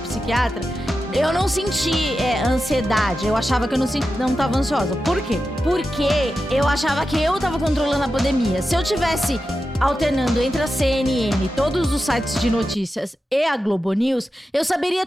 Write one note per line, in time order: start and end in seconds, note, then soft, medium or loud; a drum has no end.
0.00 1.38 F3 medium
0.00 1.38 G#3 medium
0.00 3.45 C4 medium
0.00 3.45 G5 medium
0.10 0.21 F1 loud
0.10 0.59 C4 loud
0.10 0.34 D#4 medium
0.10 0.59 G4 medium
0.10 0.59 G#4 medium
0.10 0.59 F5 loud
0.10 open hi-hat loud
0.23 0.34 F1 medium
0.23 closed hi-hat soft
0.36 0.90 F4 loud
0.36 kick loud
0.36 closed hi-hat medium
0.49 closed hi-hat soft
0.62 0.73 F1 loud
0.62 1.11 C4 medium
0.62 1.11 G4 medium
0.62 1.11 G#4 medium
0.62 1.11 F5 loud
0.62 open hi-hat loud
0.75 0.86 F1 medium
0.75 closed hi-hat soft
0.88 1.13 G4 loud
0.88 kick loud
0.88 snare loud
0.88 clap loud
0.88 closed hi-hat medium
1.01 closed hi-hat soft
1.14 1.25 F2 loud
1.14 1.50 C4 loud
1.14 1.50 D#4 medium
1.14 1.63 G4 loud
1.14 1.50 G4 medium
1.14 1.50 D#5 loud
1.14 open hi-hat loud
1.27 1.38 F1 medium
1.27 closed hi-hat soft
1.40 3.47 D#3 medium
1.40 3.47 G3 medium
1.40 3.47 C5 medium
1.40 kick loud
1.40 closed hi-hat medium
1.53 1.63 C4 loud
1.53 1.63 D#4 medium
1.53 1.63 G4 medium
1.53 1.63 D#5 loud
1.53 closed hi-hat soft
1.67 1.78 C2 medium
1.67 2.16 C4 medium
1.67 2.16 D#4 medium
1.67 2.16 G4 medium
1.67 2.93 C5 loud
1.67 2.16 D#5 medium
1.67 open hi-hat loud
1.80 1.91 C2 medium
1.80 closed hi-hat soft
1.93 kick loud
1.93 snare loud
1.93 clap loud
1.93 closed hi-hat medium
2.06 open hi-hat medium
2.19 2.30 C2 loud
2.19 2.68 C4 loud
2.19 2.68 D#4 medium
2.19 2.68 G4 medium
2.19 2.68 D#5 loud
2.19 snare medium
2.19 open hi-hat loud
2.32 2.43 C2 medium
2.32 closed hi-hat soft
2.45 kick loud
2.45 closed hi-hat medium
2.58 closed hi-hat soft
2.71 2.82 C2 loud
2.71 3.20 C4 medium
2.71 3.20 D#4 medium
2.71 3.20 G4 medium
2.71 3.20 D#5 loud
2.71 open hi-hat loud
2.84 2.95 C2 medium
2.84 closed hi-hat soft
2.97 3.46 C5 loud
2.97 kick loud
2.97 snare loud
2.97 clap loud
2.97 closed hi-hat medium
3.10 closed hi-hat soft
3.23 3.34 G1 loud
3.23 3.59 G#3 loud
3.23 3.59 D4 loud
3.23 3.59 F4 medium
3.23 3.59 D5 loud
3.23 open hi-hat loud
3.36 3.47 C2 medium
3.36 closed hi-hat soft
3.49 7.63 D3 medium
3.49 5.56 F3 medium
3.49 5.56 G#3 medium
3.49 5.56 F4 medium
3.49 4.03 G#4 loud
3.49 5.56 G#4 medium
3.49 kick loud
3.49 closed hi-hat loud
3.62 3.72 G#3 loud
3.62 3.72 D4 medium
3.62 3.72 F4 medium
3.62 3.72 D5 loud
3.62 closed hi-hat soft
3.75 3.86 D2 medium
3.75 4.24 G#3 medium
3.75 4.24 D4 medium
3.75 4.24 F4 medium
3.75 4.24 D5 medium
3.75 open hi-hat loud
3.89 3.99 D2 medium
3.89 closed hi-hat soft
4.01 4.13 G4 loud
4.01 kick loud
4.01 snare loud
4.01 clap loud
4.01 closed hi-hat medium
4.14 closed hi-hat soft
4.27 4.38 D2 loud
4.27 4.76 G#3 loud
4.27 4.76 D4 medium
4.27 4.76 F4 loud
4.27 4.52 F4 loud
4.27 4.76 D5 loud
4.27 open hi-hat loud
4.41 4.52 D2 medium
4.41 closed hi-hat soft
4.53 5.07 G#4 loud
4.53 kick loud
4.53 closed hi-hat loud
4.67 closed hi-hat soft
4.79 4.91 D2 loud
4.79 5.29 G#3 medium
4.79 5.29 D4 medium
4.79 5.29 F4 medium
4.79 5.28 D5 loud
4.79 open hi-hat loud
4.93 5.04 D2 medium
4.93 closed hi-hat soft
5.06 5.59 C5 loud
5.06 kick loud
5.06 snare loud
5.06 clap loud
5.06 closed hi-hat loud
5.19 closed hi-hat soft
5.32 5.43 G#1 loud
5.32 5.68 B3 loud
5.32 5.68 D4 medium
5.32 5.68 G4 medium
5.32 5.68 D5 loud
5.32 open hi-hat loud
5.45 5.56 D2 medium
5.45 closed hi-hat soft
5.58 7.65 G3 medium
5.58 7.65 B3 medium
5.58 5.82 B4 loud
5.58 7.65 B4 medium
5.58 11.80 G5 medium
5.58 kick loud
5.58 closed hi-hat loud
5.71 5.81 B3 medium
5.71 5.81 D4 medium
5.71 5.81 G4 medium
5.71 5.81 D5 loud
5.71 closed hi-hat soft
5.84 5.95 G1 loud
5.84 6.33 B3 medium
5.84 6.33 D4 medium
5.84 6.33 G4 medium
5.84 6.33 D5 medium
5.84 7.37 D5 loud
5.84 open hi-hat loud
5.97 6.08 G1 medium
5.97 closed hi-hat soft
6.10 kick loud
6.10 snare loud
6.10 clap loud
6.10 closed hi-hat loud
6.23 open hi-hat medium
6.36 6.47 G1 loud
6.36 6.85 B3 loud
6.36 6.85 D4 medium
6.36 6.85 G4 medium
6.36 6.85 D5 loud
6.36 snare medium
6.36 open hi-hat loud
6.49 6.60 G1 medium
6.49 closed hi-hat soft
6.62 kick loud
6.62 closed hi-hat loud
6.75 closed hi-hat soft
6.88 6.99 G2 medium
6.88 7.37 B3 medium
6.88 7.37 D4 medium
6.88 7.37 G4 medium
6.88 7.37 D5 loud
6.88 open hi-hat loud
7.01 7.12 G1 medium
7.01 closed hi-hat soft
7.14 kick loud
7.14 snare loud
7.14 clap loud
7.14 closed hi-hat loud
7.28 closed hi-hat soft
7.40 7.51 G1 medium
7.40 7.60 B3 medium
7.40 7.60 D4 medium
7.40 7.60 G4 medium
7.40 7.60 B4 loud
7.40 open hi-hat loud
7.53 7.64 G1 medium
7.53 closed hi-hat soft
7.66 9.73 F3 medium
7.66 9.73 G#3 medium
7.66 11.80 C4 medium
7.66 7.93 C5 loud
7.66 kick loud
7.66 closed hi-hat loud
7.66 crash medium
7.79 7.89 C4 medium
7.79 7.89 G4 medium
7.79 7.89 G#4 medium
7.79 7.89 F5 loud
7.79 closed hi-hat soft
7.92 8.03 F1 medium
7.92 8.42 C4 medium
7.92 8.42 G4 medium
7.92 8.42 G#4 medium
7.92 8.20 B4 medium
7.92 8.42 F5 medium
7.92 open hi-hat loud
8.06 8.17 F1 medium
8.06 closed hi-hat soft
8.19 8.72 C5 loud
8.19 kick loud
8.19 snare loud
8.19 clap loud
8.19 closed hi-hat loud
8.32 closed hi-hat soft
8.45 8.56 F1 loud
8.45 8.94 C4 loud
8.45 8.94 G4 medium
8.45 8.94 G#4 medium
8.45 8.94 F5 loud
8.45 open hi-hat loud
8.58 8.69 F1 medium
8.58 closed hi-hat soft
8.71 8.98 D#5 loud
8.71 kick loud
8.71 closed hi-hat loud
8.84 closed hi-hat soft
8.97 9.08 F1 medium
8.97 9.46 C4 medium
8.97 9.46 G4 medium
8.97 9.46 G#4 medium
8.97 9.22 F5 loud
8.97 9.46 F5 loud
8.97 open hi-hat loud
9.10 9.21 F1 medium
9.10 closed hi-hat soft
9.23 9.77 F5 loud
9.23 kick loud
9.23 snare loud
9.23 clap loud
9.23 closed hi-hat medium
9.36 closed hi-hat soft
9.49 9.60 F2 loud
9.49 9.85 C4 loud
9.49 9.85 D#4 medium
9.49 9.85 G4 medium
9.49 9.85 D#5 loud
9.49 open hi-hat loud
9.62 9.73 F1 medium
9.62 closed hi-hat soft
9.75 11.82 D#3 medium
9.75 11.82 G3 medium
9.75 11.82 C5 medium
9.75 11.54 C5 loud
9.75 kick loud
9.75 closed hi-hat loud
9.88 9.98 C4 loud
9.88 9.98 D#4 medium
9.88 9.98 G4 medium
9.88 9.98 D#5 loud
9.88 closed hi-hat soft
10.01 10.12 C2 loud
10.01 10.50 C4 medium
10.01 10.50 D#4 medium
10.01 10.50 G4 medium
10.01 10.50 D#5 medium
10.01 open hi-hat loud
10.14 10.25 C2 medium
10.14 closed hi-hat soft
10.27 kick loud
10.27 snare loud
10.27 clap loud
10.27 closed hi-hat medium
10.41 open hi-hat medium
10.53 10.64 C2 loud
10.53 11.02 C4 loud
10.53 11.02 D#4 medium
10.53 11.02 G4 medium
10.53 11.02 D#5 loud
10.53 snare medium
10.53 open hi-hat loud
10.66 10.77 C2 medium
10.66 closed hi-hat soft
10.80 kick loud
10.80 closed hi-hat loud
10.93 closed hi-hat soft
11.05 11.17 C2 loud
11.05 11.55 C4 medium
11.05 11.55 D#4 medium
11.05 11.55 G4 medium
11.05 11.55 D#5 loud
11.05 open hi-hat loud
11.19 11.30 C2 medium
11.19 closed hi-hat soft
11.32 kick loud
11.32 snare loud
11.32 clap loud
11.32 closed hi-hat medium
11.45 closed hi-hat soft
11.58 11.69 G1 medium
11.58 11.94 G#3 loud
11.58 11.94 D4 medium
11.58 11.94 F4 loud
11.58 11.94 D5 loud
11.58 open hi-hat loud
11.71 11.82 C2 medium
11.71 closed hi-hat soft
11.84 12.74 D3 medium
11.84 12.74 F3 medium
11.84 12.74 G#3 medium
11.84 12.74 F4 medium
11.84 12.74 G#4 medium
11.84 11.96 D5 loud
11.84 kick loud
11.84 closed hi-hat medium
11.97 12.07 G#3 loud
11.97 12.07 D4 medium
11.97 12.07 F4 medium
11.97 12.07 D5 loud
11.97 closed hi-hat soft
12.10 12.21 D2 medium
12.10 12.59 G#3 medium
12.10 12.59 D4 medium
12.10 12.59 F4 medium
12.10 12.34 C5 loud
12.10 12.59 D5 medium
12.10 open hi-hat loud
12.23 12.34 D2 medium
12.23 closed hi-hat soft
12.36 12.74 D5 loud
12.36 kick loud
12.36 snare loud
12.36 clap loud
12.36 closed hi-hat medium
12.49 closed hi-hat soft
12.62 12.73 D2 loud
12.62 12.74 G#3 loud
12.62 12.74 D4 medium
12.62 12.74 F4 medium
12.62 12.74 D5 loud
12.62 open hi-hat loud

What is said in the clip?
psiquiatra, eu não senti é, ansiedade, eu achava que eu não, senti, não tava ansiosa. Por quê? Porque eu achava que eu tava controlando a pandemia. Se eu tivesse alternando entre a CNN, todos os sites de notícias e a Globo News, eu saberia